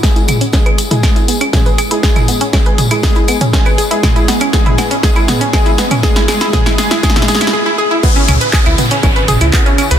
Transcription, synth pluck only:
\new Staff \with { instrumentName = "Synth pluck" } { \time 4/4 \key cis \minor \tempo 4 = 120 gis'16 e'16 b16 cis'16 cis'16 b'16 gis'16 e'16 gis'16 e'16 b16 cis'16 cis'16 b'16 gis'16 e'16 | gis'16 e'16 b16 cis'16 cis'16 b'16 gis'16 e'16 gis'16 e'16 b16 cis'16 cis'16 b'16 gis'16 e'16 | gis'16 e'16 b16 cis'16 gis'16 e'16 b16 cis'16 gis'16 e'16 b16 cis'16 gis'16 e'16 b16 cis'16 | gis'16 e'16 gis'16 e'16 gis'16 e'16 gis'16 e'16 gis'16 e'16 gis'16 e'16 gis'16 e'16 gis'16 e'16 |
b16 cis'16 cis'16 b'16 gis'16 e'16 b16 cis'16 cis'16 b'16 gis'16 e'16 b16 cis'16 cis'16 b'16 | }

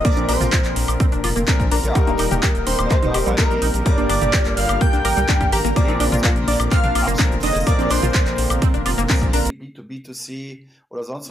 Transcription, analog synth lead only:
\new Staff \with { instrumentName = "Analog synth lead" } { \time 4/4 \key bes \major \tempo 4 = 126 d''8 c''2 r4 bes'8~ | bes'4. c''4. bes'4 | d''8 d''4 f''8 g''4. bes'8 | d''4 r8 d''8 f''4 r8 ees''8 |
d''8 c''2 r4 bes'8 | }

